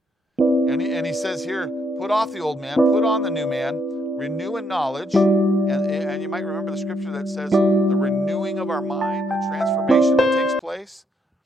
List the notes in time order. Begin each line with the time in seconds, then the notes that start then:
0.39 C4 E4 B4 D5
2.76 C4 E4 B4 D5
5.14 G3 E4 F#4 D5
7.52 G3 E4 F#4 D5
9.01 A5
9.31 G5
9.61 E5
9.89 C4 E4 C5 D5
10.19 C5